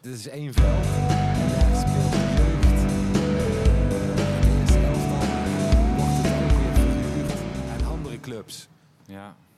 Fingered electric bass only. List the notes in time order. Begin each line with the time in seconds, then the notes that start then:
0.58 G1
0.84 G1
1.10 G1
1.35 B1
1.61 G1
1.86 G1
2.11 G1
2.38 G2
2.63 G1
3.14 D2
3.40 E1
3.66 G1
3.91 G2
4.16 G1
4.69 D2
4.94 D2
5.20 D2
5.46 G2
5.72 D2
5.98 D2
6.24 D2
6.50 D3
6.76 D2
7.28 A1
7.54 C2
7.80 D2
8.06 D3
8.32 D2